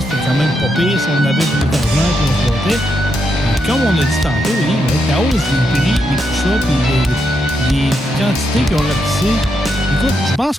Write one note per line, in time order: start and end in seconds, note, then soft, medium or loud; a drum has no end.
0.00 0.12 C6 medium
0.08 0.29 E2 medium
0.08 0.30 B2 medium
0.08 0.30 E3 loud
0.08 0.30 E3 medium
0.08 0.30 G3 loud
0.08 0.31 B3 loud
0.08 0.75 G5 loud
0.30 0.51 E2 medium
0.30 0.52 B2 medium
0.30 0.52 E3 medium
0.30 0.52 G3 medium
0.30 0.52 B3 medium
0.52 0.72 E2 medium
0.52 0.72 B2 medium
0.52 0.73 E3 medium
0.52 0.73 G3 medium
0.74 0.94 E2 medium
0.74 0.95 B2 medium
0.74 0.94 E3 medium
0.74 0.95 G3 medium
0.74 1.58 F#5 medium
0.96 1.16 D3 medium
0.96 1.17 D3 medium
0.96 1.17 F#3 medium
0.96 1.17 A3 medium
0.96 1.17 D4 loud
1.18 1.38 D3 medium
1.18 1.38 F#3 medium
1.18 1.38 A3 medium
1.40 1.60 D3 medium
1.40 1.60 F#3 medium
1.40 1.60 A3 medium
1.40 snare medium
1.61 1.81 D3 medium
1.61 1.82 F#3 medium
1.61 1.81 A3 medium
1.61 mid tom medium
1.73 snare medium
1.83 2.03 G1 loud
1.83 3.34 G2 medium
1.83 2.47 G2 medium
1.83 3.34 D3 medium
1.83 2.48 D3 medium
1.83 3.35 G3 medium
1.83 2.46 G3 medium
1.83 3.34 A#3 medium
1.83 3.34 D4 loud
1.83 2.48 D5 medium
1.83 kick loud
1.83 crash loud
1.83 crash medium
2.05 2.25 G1 medium
2.27 2.47 G1 medium
2.27 crash medium
2.47 2.68 G1 medium
2.47 3.57 G2 medium
2.47 3.55 D3 medium
2.47 3.55 G3 medium
2.47 2.72 D5 medium
2.47 kick medium
2.70 3.10 G1 loud
2.70 3.15 F#5 medium
2.70 snare loud
2.70 crash medium
3.14 3.54 G1 medium
3.14 3.58 G5 loud
3.14 crash medium
3.35 3.57 G2 medium
3.35 3.56 D3 medium
3.35 3.56 G3 medium
3.35 3.56 A#3 medium
3.35 3.56 D4 medium
3.56 4.20 D#3 medium
3.56 5.08 D#3 medium
3.56 5.10 F#3 medium
3.56 4.21 A#3 medium
3.56 5.08 A#3 loud
3.56 4.20 D#4 loud
3.56 5.07 D#4 loud
3.56 4.03 F#5 loud
3.56 kick loud
3.56 crash medium
3.69 snare soft
4.01 4.20 D#2 medium
4.01 4.63 A#5 loud
4.01 crash medium
4.21 4.42 D#2 medium
4.21 5.30 D#3 medium
4.21 5.30 A#3 medium
4.21 5.29 D#4 medium
4.21 kick medium
4.45 4.64 C3 medium
4.45 snare medium
4.45 crash medium
4.67 4.86 C3 medium
4.88 5.27 D#2 medium
4.88 crash medium
5.09 5.30 D#3 medium
5.09 5.31 F#3 medium
5.09 5.30 A#3 medium
5.09 5.29 D#4 loud
5.30 5.51 B1 loud
5.30 5.95 B2 medium
5.30 6.82 B2 medium
5.30 6.82 F#3 medium
5.30 5.96 F#3 loud
5.30 6.82 B3 loud
5.30 5.94 B3 loud
5.30 6.82 D4 loud
5.30 5.97 F#5 loud
5.30 kick loud
5.30 crash medium
5.43 snare soft
5.54 5.73 B1 medium
5.75 5.95 B1 medium
5.75 crash medium
5.96 6.16 B1 medium
5.96 7.03 B2 medium
5.96 7.04 F#3 medium
5.96 7.03 B3 medium
5.96 6.19 G#5 loud
5.96 kick medium
6.18 6.58 B1 loud
6.18 6.64 F#5 loud
6.18 snare loud
6.18 crash medium
6.61 7.01 B1 loud
6.61 6.83 D5 medium
6.61 crash medium
6.83 7.04 B2 medium
6.83 7.04 F#3 medium
6.83 7.04 B3 medium
6.83 7.06 D4 medium
6.83 7.06 E5 medium
7.04 7.44 D2 loud
7.04 7.68 D3 medium
7.04 8.55 D3 loud
7.04 8.56 F#3 loud
7.04 7.69 A3 medium
7.04 8.56 A3 loud
7.04 7.68 D4 loud
7.04 8.56 D4 loud
7.04 7.66 F#5 medium
7.04 kick loud
7.04 crash medium
7.16 snare soft
7.49 7.69 D2 medium
7.49 crash medium
7.69 7.90 D2 medium
7.69 8.78 D3 medium
7.69 8.78 A3 medium
7.69 8.77 D4 medium
7.69 kick medium
7.92 8.12 C3 medium
7.92 snare loud
7.92 crash medium
8.14 8.33 C3 medium
8.35 8.75 D2 loud
8.35 crash medium
8.57 8.77 D3 medium
8.57 8.78 F#3 medium
8.57 8.78 A3 medium
8.57 8.77 D4 medium
8.57 high tom medium
8.67 kick medium
8.78 8.98 G1 loud
8.78 9.42 G2 medium
8.78 10.29 G2 medium
8.78 10.29 D3 medium
8.78 9.43 D3 medium
8.78 10.30 G3 loud
8.78 9.42 G3 medium
8.78 10.29 A#3 loud
8.78 10.28 D4 loud
8.78 9.44 D5 medium
8.78 kick medium
8.78 crash medium
8.90 snare soft
9.01 9.20 G1 medium
9.22 9.42 G1 medium
9.22 crash medium
9.43 9.63 G1 medium
9.43 10.36 G2 medium
9.43 10.36 D3 medium
9.43 10.36 G3 medium
9.43 9.67 D5 medium
9.43 kick medium
9.65 10.05 G1 medium
9.65 10.07 F#5 medium
9.65 snare loud
9.65 crash medium
10.09 10.36 F#2 medium
10.09 10.36 G5 medium
10.09 crash medium
10.29 10.36 G2 medium
10.29 10.36 D3 medium
10.29 10.36 G3 medium
10.29 10.36 A#3 medium
10.29 10.36 D4 medium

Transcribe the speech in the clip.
c'était quand même pas pire, on avait pour notre argent, puis on se gâtait. Et comme on a dit tantôt, Yves, avec la hausse des prix et tout ça, puis les, les, les quantités qui ont rapetissé, écoute, je pense